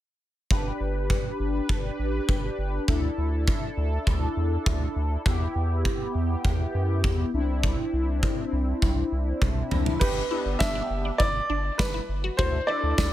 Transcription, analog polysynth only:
0.51 2.84 D4 medium
0.51 2.84 G4 medium
0.51 2.84 B4 medium
2.88 5.22 D4 medium
2.88 5.22 E4 medium
2.88 5.22 A4 medium
5.26 7.30 B3 medium
5.26 7.30 E4 medium
5.26 7.30 G4 medium
7.34 9.97 C4 medium
7.34 9.97 D4 medium
7.34 9.97 E4 medium
10.01 10.21 B3 medium
10.01 10.21 D4 medium
10.01 10.21 G4 medium
10.31 11.11 B3 medium
10.31 11.11 D4 medium
10.31 11.11 G4 medium
12.39 12.59 D4 medium
12.39 12.59 E4 medium
12.39 12.59 A4 medium
12.68 13.13 D4 medium
12.68 13.13 E4 medium
12.68 13.13 A4 medium

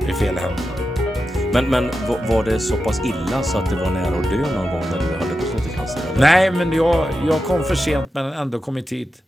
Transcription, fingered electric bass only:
0.01 0.18 C#2 medium
0.20 0.37 B1 loud
0.50 0.69 B1 loud
0.69 0.77 A#1 medium
0.88 1.05 B2 medium
1.16 1.25 B2 medium
1.35 1.52 F#2 medium
1.54 1.72 B1 loud
1.85 2.05 B1 medium
2.05 2.13 A#1 medium
2.24 2.40 B2 medium
2.51 2.59 B2 medium
2.70 2.87 F#2 medium
2.89 3.06 F#1 medium
3.19 3.40 F#1 medium
3.40 3.47 E1 medium
3.57 3.74 F#2 medium
3.86 3.94 F#2 medium
4.05 4.22 C#2 medium
4.24 4.41 F#1 loud
4.51 4.71 F#1 medium
4.71 4.80 E1 medium
4.90 5.08 F#2 medium
5.19 5.28 F#2 medium
5.40 5.57 A#1 medium
5.58 5.84 B1 medium
5.88 6.05 B1 medium
6.16 6.24 F#2 medium
6.34 6.52 F#2 medium
6.64 6.83 A#1 medium
6.83 6.92 B1 medium
6.92 7.18 C#2 medium
7.21 7.38 F#2 medium
7.51 7.68 B1 medium
7.69 7.78 C#3 medium
7.82 8.05 C#2 medium

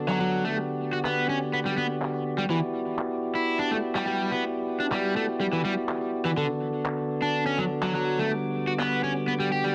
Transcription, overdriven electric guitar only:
0.08 0.19 F#3 medium
0.20 0.43 F#3 medium
0.45 0.56 A3 medium
0.93 0.98 F#4 medium
1.05 1.28 B3 medium
1.29 1.37 C#4 medium
1.54 1.58 B3 medium
1.66 1.74 G3 medium
1.78 1.86 B3 medium
2.38 2.43 G3 medium
2.50 2.58 E3 medium
3.35 3.58 E4 medium
3.59 3.71 D4 medium
3.71 3.76 A3 medium
3.95 4.06 G3 medium
4.07 4.30 G3 medium
4.32 4.43 B3 medium
4.80 4.85 D4 medium
4.92 5.15 G3 medium
5.16 5.24 A3 medium
5.41 5.45 G3 medium
5.53 5.61 E3 medium
5.65 5.73 G3 loud
6.25 6.30 E3 loud
6.37 6.45 D3 loud
7.22 7.45 D4 medium
7.46 7.58 C#4 medium
7.58 7.63 F#3 medium
7.83 7.93 F#3 medium
7.95 8.18 F#3 medium
8.19 8.30 A3 medium
8.67 8.72 F#4 medium
8.80 9.02 B3 medium
9.04 9.11 C#4 medium
9.28 9.32 B3 medium
9.40 9.48 G3 medium
9.52 9.63 G4 medium
9.64 9.74 G3 medium

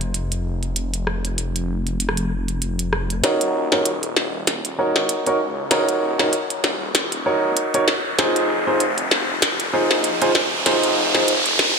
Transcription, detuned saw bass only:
0.00 3.21 F1 medium
3.24 3.39 D#1 loud
3.41 3.70 D#1 medium
3.73 4.63 D#1 loud
4.65 4.93 D#1 medium
4.96 5.38 G#1 loud
5.41 5.86 C#2 loud
5.89 6.31 D#1 medium
6.64 7.55 D#1 medium
8.18 8.33 F1 loud
8.36 8.64 F1 medium
8.67 9.57 F1 loud
9.60 9.88 F1 medium
9.91 10.33 A#1 loud
10.35 10.81 D#1 loud
10.84 11.26 F1 loud
11.28 11.74 F1 loud

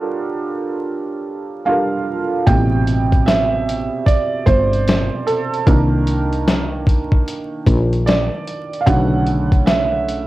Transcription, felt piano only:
0.00 1.61 G3 medium
0.00 1.62 D4 medium
0.00 1.63 F4 medium
0.00 1.64 A4 medium
0.00 1.65 A#4 medium
0.00 2.48 C#5 soft
0.00 2.48 F#5 medium
1.65 2.46 G3 soft
1.65 2.46 D4 soft
1.65 2.47 F4 soft
1.65 2.48 A4 soft
1.65 2.49 F5 medium
1.70 2.48 A#4 soft
2.46 5.64 B2 medium
2.46 5.63 C3 medium
2.46 5.63 G3 soft
2.46 3.29 G5 loud
3.26 4.02 E5 medium
4.06 4.44 D5 medium
4.46 5.29 C5 loud
5.27 5.64 A4 medium
5.67 8.83 D#3 medium
5.67 8.83 A#3 soft
5.67 8.84 D4 medium
5.67 7.23 A#4 medium
8.06 8.84 D5 medium
8.81 8.86 F5 medium
8.86 10.27 C#3 medium
8.86 10.27 D3 medium
8.86 10.27 A3 soft
8.86 9.69 F#5 medium
9.66 10.27 E5 medium

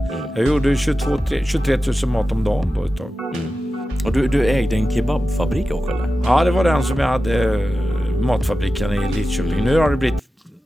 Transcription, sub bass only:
0.46 1.15 G1 medium
1.18 2.96 G1 medium
3.91 4.05 G1 medium
4.07 5.51 G1 medium
5.52 5.89 D1 medium
5.88 6.93 B1 medium
6.96 8.74 A1 medium
8.77 9.82 E1 medium
9.86 10.19 A1 medium

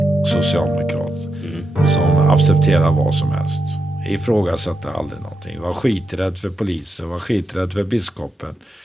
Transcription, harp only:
0.00 1.74 G2 medium
0.00 1.76 D3 soft
0.00 1.86 G3 soft
0.31 1.80 A#3 soft
1.75 6.05 G2 soft
1.75 6.07 D3 soft
1.80 6.10 A#3 soft
1.80 6.12 D4 soft
1.85 6.14 G4 soft
1.85 6.17 D5 soft

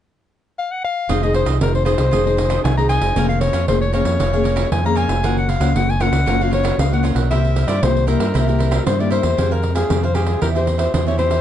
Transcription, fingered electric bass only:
1.09 1.42 F1 medium
1.46 1.58 C2 medium
1.61 1.94 F1 loud
1.98 2.10 C2 medium
2.12 2.57 F1 loud
2.64 2.98 C2 medium
3.01 3.13 F1 medium
3.15 3.49 F1 loud
3.53 3.65 F2 medium
3.68 4.01 F1 loud
4.05 4.17 F2 medium
4.19 4.64 F1 medium
4.72 5.05 F2 medium
5.08 5.23 F1 medium
5.23 5.56 F#1 loud
5.60 5.72 C#2 medium
5.75 6.08 F#1 loud
6.11 6.24 C#2 medium
6.26 6.71 F#1 medium
6.78 7.12 C#2 medium
7.15 7.30 B1 medium
7.30 7.64 C2 medium
7.67 7.79 G2 medium
7.82 8.16 C2 loud
8.19 8.31 G2 medium
8.35 8.79 C2 medium
8.86 9.20 G2 medium
9.23 9.35 E2 medium
9.38 9.82 F2 medium
9.90 10.34 F2 medium
10.42 10.86 E2 medium
10.94 11.38 E2 medium

